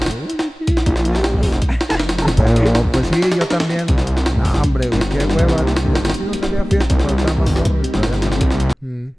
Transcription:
0.02 snare, closed hi-hat
0.06 snare, closed hi-hat
0.11 closed hi-hat
0.30 closed hi-hat
0.39 snare
0.67 kick, closed hi-hat
0.77 snare
0.86 A#1, kick, closed hi-hat
0.96 snare
1.05 closed hi-hat
1.15 snare
1.24 snare, closed hi-hat
1.34 kick
1.43 F1, kick, open hi-hat
1.52 snare
1.62 kick, closed hi-hat
1.81 snare, closed hi-hat
1.90 F1, snare, closed hi-hat
1.99 snare, closed hi-hat
2.09 snare, closed hi-hat
2.18 snare, closed hi-hat
2.28 snare, closed hi-hat
2.37 A#1, kick, closed hi-hat
2.47 snare
2.56 closed hi-hat
2.66 snare
2.75 snare, closed hi-hat
2.85 kick
2.94 F1, snare, closed hi-hat
3.03 snare
3.13 snare, closed hi-hat
3.22 snare, closed hi-hat
3.31 snare, closed hi-hat
3.41 snare, closed hi-hat
3.50 snare, closed hi-hat
3.60 snare, closed hi-hat
3.69 snare
3.79 closed hi-hat
3.88 C2, kick, closed hi-hat
3.98 snare
4.07 closed hi-hat
4.17 snare
4.26 snare, closed hi-hat
4.35 kick
4.45 G1 G3 A#3 C4 D#4 G4, kick, open hi-hat
4.54 snare
4.64 kick, closed hi-hat
4.82 closed hi-hat
4.92 G1, snare
5.01 snare, closed hi-hat
5.11 snare
5.20 snare, closed hi-hat
5.29 snare
5.39 C2, kick, closed hi-hat
5.48 snare
5.58 closed hi-hat
5.67 snare
5.76 snare, closed hi-hat
5.86 kick
5.95 G1 G3 A#3 C4 D#4 G4, snare, closed hi-hat
6.05 snare, closed hi-hat
6.10 snare, closed hi-hat
6.14 closed hi-hat
6.33 closed hi-hat
6.43 snare
6.71 kick, closed hi-hat
6.80 snare
6.90 C2, kick, closed hi-hat
6.99 snare
7.09 closed hi-hat
7.18 snare
7.28 snare, closed hi-hat
7.37 kick
7.46 G1 G3 A#3 C4 D#4 G4, kick, open hi-hat
7.56 snare
7.65 kick, closed hi-hat
7.84 closed hi-hat
7.94 G1, snare
8.03 snare, closed hi-hat
8.13 snare
8.22 snare, closed hi-hat
8.32 snare
8.41 C2, kick, closed hi-hat
8.50 snare
8.60 closed hi-hat
8.69 snare

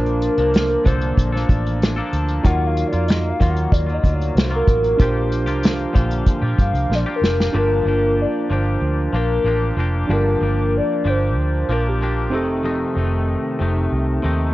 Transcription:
Already playing: A#1 F3 A#3 D4 F4 A#4 C5 A5
0.06 closed hi-hat
0.22 closed hi-hat
0.38 C2 F3 A#3 D4, closed hi-hat
0.54 snare, closed hi-hat
0.69 closed hi-hat
0.84 C2 A#2 D3 F3 A#3 D4 A4 C5, kick, closed hi-hat
1.01 closed hi-hat
1.17 A#1, kick, closed hi-hat
1.32 F3 A#3 D4 A4 C5, snare
1.49 A1 D5, kick, closed hi-hat
1.66 closed hi-hat
1.82 snare, closed hi-hat
1.96 F3 A#3 D4 A4
2.13 D2 A5, closed hi-hat
2.29 closed hi-hat
2.44 D#2 D#3 F#3 A#3 D#4 F4 F#4 F#5, kick, closed hi-hat
2.49 A#4
2.67 F5
2.77 closed hi-hat
2.88 D5
2.93 F2 A#3 F4, closed hi-hat
3.08 D#5, snare, closed hi-hat
3.29 F5
3.40 D#2 D#3 F#3 A#3 F4, kick, closed hi-hat
3.50 F#5
3.57 closed hi-hat
3.72 D#2 D5, kick, closed hi-hat
3.87 F#3 A#3 F4, closed hi-hat
3.94 D#5
4.04 D2, kick, closed hi-hat
4.14 D5
4.21 closed hi-hat
4.35 C2 C5, snare, closed hi-hat
4.50 F#3 A#3 F4
4.56 A#4
4.67 A1, kick, closed hi-hat
4.84 closed hi-hat
4.97 A#1 F3 A#3 D4 F4 G4, kick, closed hi-hat
5.01 G4 C5
5.32 closed hi-hat
5.46 C2 F3 A#3 F4 G4, closed hi-hat
5.63 snare, closed hi-hat
5.79 closed hi-hat
5.93 A#1 A#2 D3 F3 A#3 F4 G4, kick, closed hi-hat
6.11 closed hi-hat
6.26 kick, closed hi-hat
6.41 A#2 F3 A#3 F4 G4
6.58 G2 F5, kick, closed hi-hat
6.73 C2, closed hi-hat
6.90 A#1, snare
6.95 D5
7.06 F3 A#3 F4 G4
7.16 A#4
7.21 F1, snare
7.40 snare
7.53 G1 G2 D3 F3 A#3 D4 F4 G4 A5
7.57 A#4
7.85 G1 F3 A#3 D4 G4
8.21 D5
8.44 D5
8.50 G1 F3 A#3 D4 G4 C5
8.81 D2
9.13 A#1 F3 A#3 D4 G4 A#4
9.44 A1 F3 A#3 D4 G4
9.77 F1 F3 A#3 D4 G4
10.08 G1 G2 D3 F3 A#3 D4 F4 G4 A5
10.12 A#4
10.40 G1 F3 A#3 D4 G4
10.77 D5
11.05 G1 F3 A#3 D4 G4
11.10 C5
11.37 D2
11.69 A#1 F3 A#3 D4 G4 A#4
11.88 G4
12.01 F3 A#3 D4 G4
12.30 F1 C3 D#3 C4 D#4 G4
12.34 A3 D#4 A4
12.64 F2 C3 D#3 A3 D#4
12.95 F1 C3 D#3 A3 D#4
13.59 F1 C3 D#3 A3 D#4
13.92 C2
14.22 D#2 C3 D#3 A3 D#4

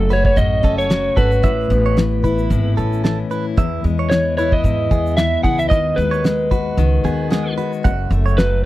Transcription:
Already playing: F#1 F#2 F#3 A3 F#4 A4
0.10 F#4 B4 C#5, shaker
0.25 C#5, kick
0.36 A1 F#2 D#5, kick, shaker
0.63 F#1 C#4 A4, kick, shaker
0.78 C#5, shaker
0.90 F#3, snare, shaker
1.17 G#1 F#4 A4 B4, kick, shaker
1.31 shaker
1.43 A1 A2 E5, kick, shaker
1.70 A1 B3, shaker
1.86 C#5
1.97 E3, snare, shaker
2.24 E4 B4, kick, shaker
2.38 shaker
2.50 G#1 A2, kick, shaker
2.77 A1 C#4 A4, shaker
2.93 shaker
3.04 E3 A4, snare, shaker
3.31 E4 B4, shaker
3.57 E2 E5, kick, shaker
3.84 E2 G#3, shaker
3.99 C#5
4.10 E3 C#5, snare, shaker
4.37 E4 B4 C#5, shaker
4.52 D#5, kick
4.64 E2 G#2, kick, shaker
4.91 E2 B3 G#4, kick, shaker
5.06 shaker
5.17 E3 E5, snare, shaker
5.43 C#2 E4 G#4 F#5, kick, shaker
5.59 E5, shaker
5.69 D#2 D#3 D#5, kick, shaker
5.96 D#2 G#3 B4, shaker
6.11 C#5, shaker
6.24 G#3, snare, shaker
6.51 F#4 B4, kick, shaker
6.77 C#2 D#3, shaker
7.04 D#2 B3 G#4, shaker
7.30 G#3 G#4, snare, shaker
7.57 F#4 B4, shaker
7.73 shaker
7.84 F#1 F#2 F#5, kick, shaker
8.11 F#1 A3, shaker
8.26 C#5, shaker
8.38 F#3 B4, snare, shaker

